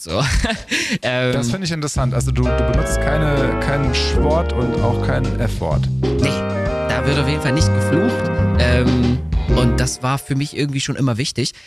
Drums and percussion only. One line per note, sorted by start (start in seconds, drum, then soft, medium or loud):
0.09 closed hi-hat soft
0.56 closed hi-hat soft
1.02 closed hi-hat medium
1.49 closed hi-hat medium
1.96 kick soft
1.96 open hi-hat soft
2.43 closed hi-hat soft
2.73 kick medium
2.73 ride medium
3.37 cross-stick medium
3.37 closed hi-hat medium
3.67 open hi-hat soft
3.83 kick soft
3.83 open hi-hat soft
4.15 kick medium
4.30 closed hi-hat soft
4.61 open hi-hat soft
4.77 kick soft
4.77 open hi-hat soft
5.24 cross-stick medium
5.24 closed hi-hat soft
5.55 open hi-hat soft
5.71 kick soft
5.71 open hi-hat soft
6.03 snare soft
6.19 closed hi-hat medium
6.50 open hi-hat soft
6.65 kick soft
6.65 open hi-hat soft
7.12 cross-stick medium
7.12 closed hi-hat medium
7.60 kick soft
7.60 open hi-hat soft
8.07 snare soft
8.23 high tom soft
8.39 high tom medium
8.55 floor tom medium
8.70 floor tom medium
8.86 snare medium
9.02 snare soft
9.33 kick medium
9.33 crash medium
9.49 kick medium
9.49 crash medium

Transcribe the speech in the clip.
So. ähm, das finde ich interessant. Also du, du benutzt keine, kein Schwort und auch kein F-Wort. Nee, da wird auf jeden Fall nicht geflucht. Ähm, und das war für mich irgendwie schon immer wichtig.